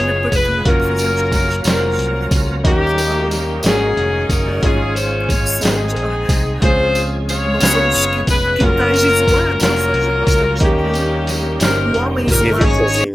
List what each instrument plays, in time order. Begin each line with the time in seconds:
Already playing: tonewheel organ C#3 G#3 B3 F4 G#4, grand piano G#3 B3 C#4 F4 G#4, saxophone section G#4 C#5
0.00 fingered electric bass F#1
0.32 fingered electric bass F1, saxophone section B4, kick, closed hi-hat, tambourine
0.64 fingered electric bass F#1, tonewheel organ F#3 A#3 C#4 A#4, grand piano F#3 A#3 C#4 F4 A#4, saxophone section C#4 F4, kick, closed hi-hat
0.69 saxophone section A#4
0.99 closed hi-hat, tambourine
1.32 kick, snare, closed hi-hat, tambourine
1.64 fingered electric bass F1, grand piano F#3 A#3 C#4 F4 C5, saxophone section F4, snare, closed hi-hat, tambourine
1.68 saxophone section C#4 A#4
1.98 fingered electric bass C2, closed hi-hat
2.31 fingered electric bass C#2, kick, closed hi-hat, tambourine
2.63 fingered electric bass D#2, grand piano D#3 A#3 C#4 D#4 G4 A#4, tonewheel organ D#3 G3 G4, saxophone section A#3 C#4 G4, kick, closed hi-hat
2.98 closed hi-hat, tambourine
3.31 saxophone section G4, snare, closed hi-hat, tambourine
3.63 fingered electric bass G#1, grand piano G#2 A#3 C#4 D#4 F#4 G#4, tonewheel organ G#3 C#4 F#4, saxophone section C#4 D#4 G#4, snare, closed hi-hat, tambourine
3.97 fingered electric bass F1, closed hi-hat
4.29 fingered electric bass F#1, saxophone section A#4, kick, closed hi-hat, tambourine
4.62 fingered electric bass G#1, grand piano G#2 G#3 C#4 F4 G#4 C#5, tonewheel organ G#3 F4, saxophone section C#4 F4 G#4, kick, closed hi-hat
4.96 saxophone section C5, closed hi-hat, tambourine
5.29 saxophone section C#5, kick, closed hi-hat, tambourine
5.61 fingered electric bass G#1, grand piano G#2 G#3 C4 D#4 G#4 C5, saxophone section C4 D#4 G#4, tonewheel organ D#4, closed hi-hat, tambourine
5.65 snare
5.96 fingered electric bass A#1, closed hi-hat
6.29 fingered electric bass C2, kick, closed hi-hat, tambourine
6.60 fingered electric bass C#2, grand piano C#3 C4 C#4 F4 G#4 C5, tonewheel organ C#3 F3 G#4, saxophone section C5, kick, closed hi-hat
6.64 saxophone section F4 G#4
6.95 closed hi-hat, tambourine
7.29 saxophone section F4 G#4 C#5, snare, closed hi-hat, tambourine
7.60 fingered electric bass C#2, grand piano C#3 B3 C#4 F4 G#4 B4, tonewheel organ B3 C#4 F4, snare, closed hi-hat, tambourine
7.95 fingered electric bass F#1, closed hi-hat
8.27 fingered electric bass F1, saxophone section B4, kick, closed hi-hat, tambourine
8.60 fingered electric bass F#1, tonewheel organ F#3 A#3 A#4, grand piano F#3 A#3 C#4 F4 G#4, saxophone section C#4 F4 A#4, kick, closed hi-hat
8.69 grand piano A#4
8.94 closed hi-hat, tambourine
9.27 kick, snare, closed hi-hat, tambourine
9.60 fingered electric bass F1, grand piano F#3 A#3 C#4 F4 A#4, saxophone section C#4 F4 A#4, snare, closed hi-hat, tambourine
9.93 fingered electric bass C2, closed hi-hat
10.27 fingered electric bass C#2, kick, closed hi-hat, tambourine
10.59 fingered electric bass D#2, grand piano D#3 A#3 C#4 D#4 G4 A#4, tonewheel organ D#3 G3 A#3 G4, kick, closed hi-hat
10.64 saxophone section A#3 C#4 G4
10.94 closed hi-hat, tambourine
11.27 saxophone section G4, snare, closed hi-hat, tambourine
11.59 fingered electric bass G1, grand piano A#3 C#4 D#4 G4 C5, snare, closed hi-hat, tambourine
11.63 saxophone section A#4
11.94 fingered electric bass F1, closed hi-hat
12.27 fingered electric bass G1, saxophone section A#4, kick, closed hi-hat, tambourine
12.60 fingered electric bass G#1, grand piano G#2 G#3 C#4 D#4 G#4 C#5, tonewheel organ G#3, saxophone section G#4 C#5, kick, closed hi-hat
12.94 closed hi-hat, tambourine